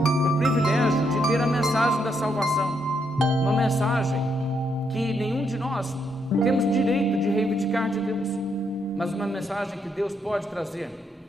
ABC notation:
X:1
M:4/4
L:1/16
Q:1/4=76
K:Gdor
V:1 name="Synth bell"
d'2 e' c'3 d'2 c'4 c'4 | g12 z4 | z16 |]
V:2 name="Tine electric piano"
[D,CFe]16 | [C,CB_e=e]16 | [G,DBf]16 |]
V:3 name="Analog synth pad"
[D,A,Ce]16 | z16 | z16 |]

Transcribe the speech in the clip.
o privilégio de ter a mensagem da salvação, uma mensagem que nenhum de nós temos direito de reivindicar de Deus, mas uma mensagem que Deus pode trazer